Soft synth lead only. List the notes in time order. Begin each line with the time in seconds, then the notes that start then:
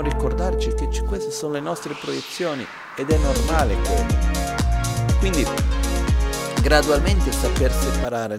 0.01 A#4
0.13 A4
3.11 C5
3.36 A#4
3.85 F5
4.35 F5
5.09 C#5
7.57 D#5
7.82 D#5